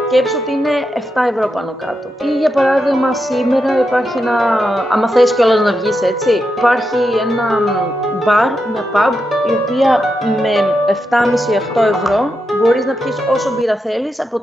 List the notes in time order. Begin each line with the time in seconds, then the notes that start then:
Already playing: B3 G#4
0.25 A3 A4
0.65 G#3
1.04 F#3
1.43 E3
1.81 F#3
2.20 G#3 C#4
2.57 F#3 F#4
2.77 D4
2.94 E4
3.12 D4
3.32 A3 C#4
3.50 D4
3.68 F#4
3.88 E4
4.05 G#3 F4
4.23 F#4
4.40 B3 D4
4.60 F4
4.77 A3 F#4
5.12 G#4
5.31 B4
5.48 F#3 A4
5.67 C#5
5.85 E3 B4
6.21 F#3 A4
6.41 G#4
6.57 G#3 F#4
6.77 A4
6.93 B2 B4
7.13 G#4
7.30 C#3 A4
7.50 G#4
7.67 D3 F#4
8.03 G#4
8.21 A4
8.38 F#3 A#4
8.57 B4
8.76 E3 G4
8.96 A#4
9.13 D3 B4
9.31 D5
9.49 E3 C#5
9.68 E5
9.84 F#3 D5
10.03 F#5
10.21 D3 E5
10.38 C#5
10.56 B3 D5
11.25 D3 B4
11.60 E3 A4
11.77 G#4
11.94 F#4
12.49 G#4
12.65 F#3 A4
13.01 D3 B4
13.19 C#5
13.35 E3 B4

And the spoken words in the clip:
Σκέψω ότι είναι 7 ευρώ πάνω κάτω. Ή για παράδειγμα σήμερα υπάρχει ένα, άμα θες κιόλας να βγεις έτσι, υπάρχει ένα μπαρ, μια pub, η οποία με 7,5-8 ευρώ μπορείς να πιεις όσο μπύρα θέλεις από